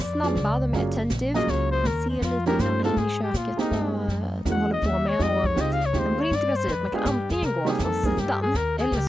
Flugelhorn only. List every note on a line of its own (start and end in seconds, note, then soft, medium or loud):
0.01 0.61 D5 medium
1.35 1.51 D#5 medium
1.50 1.71 C#5 medium
1.71 1.88 C5 medium
1.87 2.09 A#4 medium
2.10 2.24 C#4 soft
2.23 2.46 F4 medium
2.47 2.62 A#4 loud
2.61 2.84 C5 medium
2.84 2.99 A4 medium
2.98 3.21 G#4 medium
3.23 3.38 G4 medium
3.37 3.59 F4 medium
3.60 4.06 D#4 medium
4.50 4.70 F#5 medium
4.73 4.88 D#5 medium
4.86 5.10 E5 medium
5.08 5.24 C#5 medium
5.23 5.48 D#5 loud
5.46 5.62 C#5 medium
5.61 5.74 D#5 medium
5.73 5.87 F5 loud
5.86 6.01 C#5 medium
5.99 6.22 C5 medium
6.21 6.37 C#5 medium
6.35 6.58 D5 medium
6.56 6.74 C5 medium
6.72 6.97 B4 medium
6.95 7.11 G#4 medium
7.10 7.31 G4 medium
7.31 7.46 G#4 medium
7.45 7.68 A#4 medium
7.68 7.85 G#4 medium
7.83 8.07 A4 medium
8.05 8.21 G#4 medium
8.20 8.41 G4 medium
8.42 8.58 G#4 loud
8.56 8.79 A#4 medium
8.79 8.97 G#4 medium
8.95 9.07 G4 medium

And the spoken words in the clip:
snabba, de är attentive. Man ser lite grann in i köket vad de håller på med. Och när man går in till brasseriet, man kan antingen gå från sidan eller så